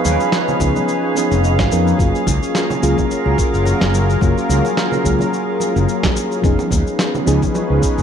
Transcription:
Already playing: fm electric piano F3 B3 C#4 D#4 G#4, analog synth pad F3 C#4 D#4 G#4 B4, synth texture F5
0.05 fretless electric bass D#2, high conga, cabasa
0.20 muted conga, cabasa
0.32 snare, cabasa
0.48 low conga, cabasa
0.59 fretless electric bass C#2, fm electric piano F3 B3 C#4 D#4 G#4, kick, muted conga, cabasa
0.76 high conga, low conga, cabasa
0.89 cabasa
1.15 fm electric piano F3 B3 C#4 D#4 G#4, muted conga, cabasa
1.31 fretless electric bass F1, cabasa
1.44 cabasa
1.59 fretless electric bass G#1, kick, snare, muted conga, high conga, cabasa
1.71 fretless electric bass F2, fm electric piano F3 B3 C#4 D#4 A#4, cabasa
1.87 cabasa
1.97 fretless electric bass F#1, fm electric piano F#3 A#3 C#4 F4 G#4, analog synth pad F#3 F4 A#4, kick, cabasa
2.15 cabasa
2.27 fretless electric bass C#2, kick, muted conga, high conga, cabasa
2.43 cabasa
2.55 snare, cabasa
2.70 muted conga, low conga, cabasa
2.82 fretless electric bass C#2, fm electric piano F#3 A#3 C#4 F4 G#4, cabasa
2.98 kick, high conga, low conga, cabasa
3.11 cabasa
3.26 fretless electric bass C#2, muted conga
3.38 kick, cabasa
3.54 fretless electric bass F#1, cabasa
3.66 muted conga, cabasa
3.81 fretless electric bass F#1, snare, high conga, low conga, cabasa
3.94 cabasa
4.10 cabasa
4.20 fretless electric bass F#1, fm electric piano F#3 A#3 C#4 F4 G#4, kick, muted conga, cabasa
4.38 cabasa
4.49 fretless electric bass C#2, high conga, cabasa
4.65 muted conga, cabasa
4.77 snare, cabasa
4.92 low conga, cabasa
5.04 fretless electric bass C#2, fm electric piano F#3 A#3 C#4 F4 G#4, kick, cabasa
5.19 muted conga, high conga, low conga, cabasa
5.34 cabasa
5.60 muted conga, cabasa
5.76 fretless electric bass F#1, cabasa
5.89 cabasa
6.03 kick, snare, high conga, cabasa
6.16 muted conga, cabasa
6.32 cabasa
6.42 fretless electric bass F1, fm electric piano F3 B3 C#4 D#4 G#4, analog synth pad F3 C#4 D#4 G#4 B4, kick, cabasa
6.59 muted conga, cabasa
6.71 fretless electric bass D#2, kick, high conga, cabasa
6.87 cabasa
6.99 snare, cabasa
7.15 muted conga, low conga, cabasa
7.26 fretless electric bass C#2, fm electric piano F3 B3 C#4 D#4 G#4, cabasa
7.42 kick, high conga, low conga, cabasa
7.55 muted conga, cabasa
7.70 fretless electric bass C#2
7.83 kick, cabasa
7.98 fretless electric bass F1, cabasa

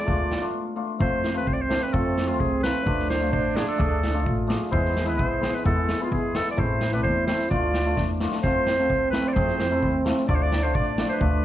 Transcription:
Already playing: hammered dulcimer G#3, clarinet D5
0.06 upright bass D2, hammered dulcimer A3 D4 F4, trombone F4, kick
0.31 snare
0.41 hammered dulcimer A3 D4 F4
0.76 hammered dulcimer A3 D4 F4
0.99 upright bass F2, hammered dulcimer A3 C4 F4, trombone C4, clarinet C5, kick
1.24 snare
1.34 hammered dulcimer A3 C4 F4, clarinet B4
1.47 upright bass C2, clarinet C5, kick
1.53 clarinet D5
1.62 clarinet C5
1.69 hammered dulcimer A3 C4 D4, snare
1.83 clarinet B4
1.93 upright bass F2, hammered dulcimer A3 C4 F4, clarinet A4, kick
2.17 snare
2.27 hammered dulcimer A3 C4 F4, clarinet F4
2.40 upright bass C2, clarinet G#4, kick
2.63 hammered dulcimer A3 C4 F4, clarinet B4, snare
2.85 upright bass D2, hammered dulcimer A3 D4 F4, trombone D4, kick
2.99 snare
3.10 clarinet C5, snare
3.20 hammered dulcimer A3 D4 F4
3.33 upright bass A1, clarinet C5, kick
3.55 hammered dulcimer A3 D4 F4, clarinet G#4, snare
3.68 clarinet A4
3.78 upright bass D2, hammered dulcimer A3 D4 G#4, kick
4.03 snare
4.13 hammered dulcimer A3 D4 F4
4.26 upright bass A1, trombone F4, kick
4.47 hammered dulcimer A3 D4 G#4, snare
4.71 upright bass E2, hammered dulcimer G#3 B3 E4, trombone E4, clarinet C5, kick
4.85 snare
4.96 snare
5.05 hammered dulcimer G#3 B3 E4, clarinet B4
5.18 upright bass B1, clarinet C5, kick
5.40 hammered dulcimer G#3 B3 E4, snare
5.54 clarinet B4
5.64 upright bass E2, hammered dulcimer G#3 B3 E4, clarinet A4, kick
5.88 snare
6.00 hammered dulcimer G#3 B3 E4, clarinet F4
6.12 upright bass E2, clarinet G#4, kick
6.34 hammered dulcimer G#3 B3 E4, clarinet A4, snare
6.51 clarinet D5
6.57 upright bass A1, hammered dulcimer A3 C4 E4, trombone E4, clarinet C5, kick
6.81 snare
6.92 hammered dulcimer A3 C4 D4, clarinet B4
7.04 upright bass E2, clarinet C5, kick
7.27 hammered dulcimer A3 C4 E4, clarinet C5, snare
7.39 snare
7.50 upright bass D2, hammered dulcimer A3 D4 F4, trombone F4, clarinet D5, kick
7.74 snare
7.86 hammered dulcimer A3 D4 F4
7.97 upright bass E2, trombone D4, kick, snare
8.20 hammered dulcimer A3 D4 F4, snare
8.32 snare
8.43 upright bass F2, hammered dulcimer A3 C4 F4, trombone C4, clarinet C5, kick
8.66 snare
8.79 hammered dulcimer A3 C4 F4
8.90 upright bass C2, kick
9.10 hammered dulcimer A3 C4 E4, clarinet B4, snare
9.28 clarinet D5
9.33 upright bass F2, hammered dulcimer A3 C4 G#4, clarinet C5, kick
9.48 snare
9.59 snare
9.70 hammered dulcimer A3 C4 E4
9.83 upright bass D#2, kick
10.05 hammered dulcimer A3 C4 F4, snare
10.17 snare
10.27 upright bass D2, hammered dulcimer A3 D4 F4, trombone D4, clarinet D5, kick
10.35 clarinet C5
10.42 clarinet D5
10.52 snare
10.63 hammered dulcimer A3 D4 F4, clarinet C5
10.75 upright bass A1, clarinet D5, kick
10.98 hammered dulcimer A3 D4 F4, snare
11.09 clarinet B4 C5
11.17 clarinet B4 C5
11.21 upright bass D2, hammered dulcimer A3 D4 F4, kick

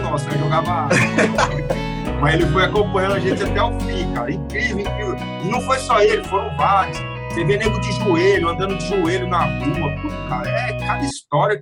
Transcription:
Already playing: upright bass B1, steel-string acoustic guitar B2, pedal steel guitar G#3 E4 B4 E5, honky-tonk piano E4 G#4 B4
0.17 pedal steel guitar B3 G#4
0.30 steel-string acoustic guitar E3 G#3 B3 E4
0.53 pedal steel guitar C#4 A4
0.65 upright bass A1, steel-string acoustic guitar A2, honky-tonk piano E4 A4 C#5
0.86 fiddle F#4
1.00 steel-string acoustic guitar E3 A3 C#4 E4, pedal steel guitar C#5 E5
1.23 fiddle A4
1.35 upright bass E1, steel-string acoustic guitar E2, fiddle B4
1.70 steel-string acoustic guitar E3 A3 C#4 E4, fiddle A4
2.04 upright bass B1, steel-string acoustic guitar B2, pedal steel guitar D#3 B3 D#5, honky-tonk piano D#4 F#4 B4
2.08 pedal steel guitar E5
2.33 pedal steel guitar F#5
2.40 upright bass B1, steel-string acoustic guitar B2 D#3 C#4 F#4, pedal steel guitar F#3 D#4
2.75 upright bass A1, steel-string acoustic guitar F#2, pedal steel guitar F#3 C#4
3.09 upright bass G#1, steel-string acoustic guitar B2 D#3 C#4 F#4, pedal steel guitar D#3 B3, honky-tonk piano D#4 F#4 B4
3.31 pedal steel guitar C#3 A#3, steel-string acoustic guitar C#4 F#4
3.43 upright bass F#1, steel-string acoustic guitar F#2, honky-tonk piano C#4 F#4 A#4, pedal steel guitar C#5 F#5
3.80 steel-string acoustic guitar F#3 A#3 C#4 F#4
4.00 steel-string acoustic guitar C#4 F#4
4.15 upright bass C#2, steel-string acoustic guitar G#2
4.50 steel-string acoustic guitar A#2
4.69 honky-tonk piano C#4 F#4 A#4
4.84 upright bass B1, steel-string acoustic guitar B2, pedal steel guitar B4 C#5 F#5
5.10 pedal steel guitar D#5
5.18 steel-string acoustic guitar F#3 B3 D#4 F#4, pedal steel guitar B4
5.22 pedal steel guitar F#5
5.40 steel-string acoustic guitar D#4 F#4
5.54 upright bass F#1, steel-string acoustic guitar F#2, pedal steel guitar F#4 D#5
5.89 steel-string acoustic guitar F#3 B3 D#4 F#4, pedal steel guitar F#4 C#5
6.10 steel-string acoustic guitar D#4 F#4, pedal steel guitar F#4 D#5
6.24 steel-string acoustic guitar E2, upright bass E2, pedal steel guitar G#4 E5
6.59 steel-string acoustic guitar E3 G#3 B3 E4, pedal steel guitar E4 B4 C#5 A#5
6.80 steel-string acoustic guitar B3 E4, pedal steel guitar D#4 B4
6.85 pedal steel guitar G#5
6.95 upright bass B1, steel-string acoustic guitar G#2, pedal steel guitar E4 C#5
7.15 pedal steel guitar D#4 B4
7.30 steel-string acoustic guitar A2
7.63 upright bass B1, steel-string acoustic guitar B2, pedal steel guitar B4 D#5 E5 B5
7.84 pedal steel guitar D#5
7.99 steel-string acoustic guitar F#3 B3 D#4 F#4, pedal steel guitar D#5 B5
8.19 steel-string acoustic guitar D#4 F#4
8.34 upright bass F#1, steel-string acoustic guitar F#2, pedal steel guitar B4 F#5
8.69 steel-string acoustic guitar F#3 B3 D#4 F#4, pedal steel guitar F#4 D#5
8.89 steel-string acoustic guitar D#4 F#4, pedal steel guitar G#4 E5
9.03 upright bass B1, steel-string acoustic guitar B2, pedal steel guitar B4 F#5
9.39 steel-string acoustic guitar F#3 B3 D#4 F#4, pedal steel guitar F#4 D#5
9.60 steel-string acoustic guitar D#4 F#4, pedal steel guitar E4 C#5
9.74 upright bass F#1, steel-string acoustic guitar F#2, pedal steel guitar F#4 D#5
9.96 pedal steel guitar E4 C#5
10.09 steel-string acoustic guitar F#3 B3 D#4 F#4
10.29 steel-string acoustic guitar D#4 F#4
10.44 upright bass B1, steel-string acoustic guitar B2, pedal steel guitar F#4 D#5
10.79 steel-string acoustic guitar F#3 B3 D#4 F#4, pedal steel guitar B4 G#5
10.99 steel-string acoustic guitar D#4 F#4

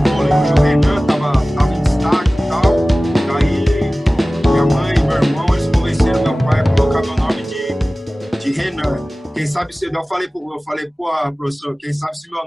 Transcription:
Already playing: fm electric piano B3 E4 G#4 A4 C#5
0.04 slap bass C#2, fm electric piano F#4 B4, snare
0.18 fm electric piano G#4 C#5, snare, closed hi-hat
0.30 slap bass A1, fm electric piano C#5 F#5, open hi-hat
0.44 fm electric piano B4 E5, closed hi-hat
0.54 slap bass D2, fm electric piano B3 D4 F#4 A4 D5, kick, closed hi-hat
0.82 slap bass D2, kick, snare, closed hi-hat
0.97 closed hi-hat
1.09 snare
1.23 closed hi-hat
1.34 slap bass C#2, kick, open hi-hat
1.49 closed hi-hat
1.60 slap bass B1, kick, closed hi-hat
1.75 closed hi-hat
1.86 slap bass B1, kick, closed hi-hat
2.00 snare, closed hi-hat
2.12 snare
2.26 kick, snare, closed hi-hat
2.38 slap bass B1, open hi-hat
2.52 closed hi-hat
2.63 slap bass E2, fm electric piano B3 E4 F#4 G#4 D5, kick, closed hi-hat
2.78 closed hi-hat
2.89 slap bass E2, kick, snare, closed hi-hat
3.04 snare, closed hi-hat
3.15 slap bass F#2, snare
3.30 closed hi-hat
3.41 slap bass F#2, kick, open hi-hat
3.55 closed hi-hat
3.66 kick, closed hi-hat
3.81 slap bass C#2, closed hi-hat
3.93 closed hi-hat
4.06 slap bass D2, kick, snare, closed hi-hat
4.19 slap bass E2, snare
4.33 snare, closed hi-hat
4.43 slap bass A1, fm electric piano B3 E4 G#4 A4 C#5, kick, open hi-hat
4.58 closed hi-hat
4.70 slap bass A1, closed hi-hat
4.84 closed hi-hat
4.96 slap bass A1, kick, snare, closed hi-hat
5.10 snare, closed hi-hat
5.22 snare
5.36 closed hi-hat
5.48 slap bass G#1, kick, open hi-hat
5.62 closed hi-hat
5.74 slap bass G#1, kick, closed hi-hat
5.89 closed hi-hat
5.99 slap bass B1, fm electric piano B3 E4 G#4 A4 B4, kick, closed hi-hat
6.07 fm electric piano C#5
6.14 snare, closed hi-hat
6.25 fm electric piano E5, high tom
6.40 mid tom
6.52 slap bass E1, mid tom
6.66 floor tom
6.76 slap bass A1, fm electric piano B3 G#4 A4 C#5, kick, closed hi-hat
6.92 closed hi-hat
7.03 snare, closed hi-hat
7.17 slap bass A1, kick, snare, closed hi-hat
7.29 slap bass A2, snare
7.44 closed hi-hat
7.55 open hi-hat
7.69 slap bass F#2, closed hi-hat
7.81 kick, closed hi-hat
7.96 closed hi-hat
8.07 slap bass G#2, closed hi-hat
8.20 snare, closed hi-hat
8.33 slap bass A2, snare
8.47 snare, closed hi-hat
8.58 slap bass C#2, open hi-hat
8.72 slap bass A1, closed hi-hat
8.84 slap bass D2, fm electric piano B3 F#4 A4 C#5, kick, closed hi-hat
8.92 fm electric piano D5
8.98 closed hi-hat
9.10 snare, closed hi-hat
9.24 slap bass D2, closed hi-hat
9.36 slap bass D3, snare
9.50 closed hi-hat
9.62 fm electric piano D5, kick, open hi-hat
9.76 slap bass E2, kick, closed hi-hat
9.87 fm electric piano F#5, kick, closed hi-hat
10.02 closed hi-hat
10.13 slap bass D2, fm electric piano G#5, closed hi-hat
10.27 closed hi-hat
10.39 slap bass D3, fm electric piano A5, snare
10.65 slap bass B2, fm electric piano B5, mid tom
10.79 slap bass A1, floor tom

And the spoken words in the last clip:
vôlei, hoje o Renan, tava, tava em destaque e tal. Daí minha mãe e meu irmão, eles convenceram meu pai a colocar meu nome de, de Renan. Quem sabe se eu falei, eu falei, pô, professor, quem sabe se meu